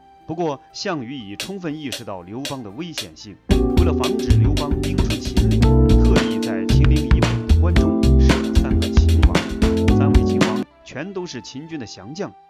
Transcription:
1.40 closed hi-hat soft
1.92 closed hi-hat soft
2.45 closed hi-hat soft
2.98 closed hi-hat soft
3.49 3.63 A1 medium
3.49 5.59 B3 medium
3.49 5.59 C#4 soft
3.49 5.60 F#4 soft
3.49 5.60 G4 medium
3.49 closed hi-hat medium
3.77 3.98 E2 medium
3.77 closed hi-hat soft
4.04 closed hi-hat medium
4.19 closed hi-hat soft
4.30 4.42 A2 medium
4.30 closed hi-hat medium
4.44 4.54 G1 medium
4.57 closed hi-hat medium
4.71 4.93 G1 medium
4.83 closed hi-hat medium
4.98 5.08 A1 medium
4.98 closed hi-hat soft
5.10 closed hi-hat medium
5.25 muted upright bass stroke soft
5.25 closed hi-hat soft
5.37 5.63 A1 medium
5.37 closed hi-hat soft
5.51 closed hi-hat soft
5.61 5.84 C2 medium
5.61 7.71 A#3 medium
5.61 7.71 D4 soft
5.61 7.72 E4 medium
5.61 7.72 A4 medium
5.61 kick medium
5.61 closed hi-hat medium
5.89 6.11 A#1 medium
5.89 closed hi-hat soft
6.05 closed hi-hat soft
6.16 snare medium
6.16 closed hi-hat medium
6.31 closed hi-hat soft
6.43 closed hi-hat soft
6.69 6.91 C2 medium
6.69 closed hi-hat medium
6.84 kick medium
6.96 closed hi-hat soft
7.11 7.32 A#1 medium
7.11 kick medium
7.22 snare medium
7.22 closed hi-hat medium
7.49 7.76 E2 medium
7.49 closed hi-hat soft
7.75 7.88 F2 medium
7.75 9.58 A3 medium
7.75 9.59 C4 medium
7.75 9.59 E4 medium
7.75 9.60 G4 medium
7.75 kick medium
7.75 closed hi-hat medium
8.03 8.24 C2 medium
8.03 closed hi-hat soft
8.29 snare medium
8.29 closed hi-hat medium
8.44 closed hi-hat soft
8.55 8.68 F3 medium
8.55 closed hi-hat medium
8.71 8.80 E2 medium
8.82 closed hi-hat medium
8.97 9.18 E2 medium
8.97 kick medium
9.09 closed hi-hat medium
9.23 9.33 F2 medium
9.23 kick medium
9.23 closed hi-hat soft
9.35 snare medium
9.35 closed hi-hat medium
9.49 muted upright bass stroke soft
9.49 closed hi-hat soft
9.61 9.88 F2 medium
9.61 9.88 A3 soft
9.61 9.89 C4 soft
9.61 9.89 E4 soft
9.61 9.89 A4 soft
9.61 snare soft
9.61 closed hi-hat medium
9.77 closed hi-hat soft
9.88 10.10 G#2 medium
9.88 10.63 G#3 medium
9.88 10.63 B3 medium
9.88 10.63 D4 medium
9.88 10.63 F#4 medium
9.88 kick medium
9.88 closed hi-hat medium
10.14 10.36 F#2 medium
10.14 kick medium
10.14 closed hi-hat soft
10.29 closed hi-hat soft
10.41 snare medium
10.41 closed hi-hat medium
10.56 closed hi-hat soft

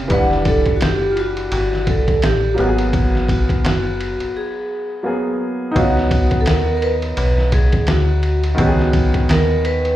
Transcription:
0.00 0.11 C3 soft
0.00 0.10 C#3 medium
0.00 0.11 A#3 soft
0.00 0.12 G4 medium
0.08 0.64 E1 loud
0.08 2.53 E3 medium
0.08 2.53 G3 medium
0.08 0.27 B4 loud
0.08 kick loud
0.08 ride medium
0.12 2.55 D4 medium
0.12 2.55 F#5 medium
0.31 snare soft
0.45 0.77 A4 medium
0.45 kick loud
0.45 ride medium
0.66 0.72 F#1 medium
0.66 kick medium
0.66 ride soft
0.76 0.82 F#4 medium
0.81 1.49 F#1 loud
0.81 1.13 G4 medium
0.81 snare loud
0.81 hi-hat pedal medium
0.81 ride medium
1.11 1.17 F4 medium
1.17 1.53 F#4 medium
1.17 ride medium
1.37 ride soft
1.52 2.05 G1 loud
1.52 1.90 F#4 medium
1.52 ride medium
1.73 snare soft
1.87 2.25 A4 medium
1.87 kick medium
1.87 ride medium
2.08 2.14 A1 soft
2.08 kick medium
2.08 ride soft
2.22 2.57 A1 medium
2.22 2.60 G4 medium
2.22 snare loud
2.22 hi-hat pedal soft
2.22 ride medium
2.54 4.99 F#3 medium
2.54 5.00 A#3 medium
2.54 5.01 B3 medium
2.54 ride soft
2.59 3.46 G#1 loud
2.59 2.67 F#4 medium
2.59 3.26 F#4 medium
2.67 5.05 G#4 medium
2.78 ride medium
2.93 kick loud
2.93 ride medium
3.15 snare soft
3.28 3.47 F#4 medium
3.28 kick medium
3.28 ride medium
3.49 3.55 F#1 soft
3.49 kick medium
3.49 ride soft
3.64 4.17 F#1 loud
3.64 4.38 F#4 medium
3.64 snare loud
3.64 hi-hat pedal medium
3.64 ride medium
4.00 ride medium
4.20 4.26 G#1 soft
4.20 ride soft
4.37 5.38 G#4 medium
5.03 5.75 F#3 soft
5.03 5.75 A#3 soft
5.03 5.72 B3 soft
5.03 5.76 G#4 medium
5.71 8.53 B3 medium
5.71 8.52 D#4 medium
5.76 6.48 C#2 loud
5.76 8.54 C#4 medium
5.76 5.84 F4 medium
5.76 6.43 F#4 medium
5.76 kick loud
5.76 ride medium
5.84 8.58 F#4 medium
5.97 snare soft
6.11 kick medium
6.11 ride medium
6.31 kick medium
6.31 ride soft
6.41 6.46 A4 medium
6.46 7.14 D#2 loud
6.46 6.75 A#4 medium
6.46 snare loud
6.46 hi-hat pedal medium
6.46 ride medium
6.77 6.82 A#4 medium
6.82 7.49 B4 medium
6.82 ride medium
7.02 ride soft
7.17 7.84 B1 medium
7.17 ride medium
7.38 snare soft
7.52 7.89 G#4 medium
7.52 kick medium
7.52 ride medium
7.72 kick loud
7.72 ride soft
7.87 8.55 D2 loud
7.87 8.40 F#4 medium
7.87 snare loud
7.87 hi-hat pedal soft
7.87 ride medium
8.23 ride medium
8.44 ride soft
8.55 9.25 C#2 loud
8.55 9.95 D#3 medium
8.55 9.95 B3 medium
8.55 9.95 C#4 medium
8.55 kick loud
8.55 ride medium
8.60 9.32 F#4 medium
8.60 8.67 G4 medium
8.67 9.95 G#4 medium
8.79 snare soft
8.93 kick medium
8.93 ride medium
9.14 kick medium
9.14 ride soft
9.29 9.95 D#2 loud
9.29 9.66 A#4 medium
9.29 snare loud
9.29 hi-hat pedal medium
9.29 ride medium
9.65 9.95 B4 loud
9.65 ride medium
9.85 ride soft

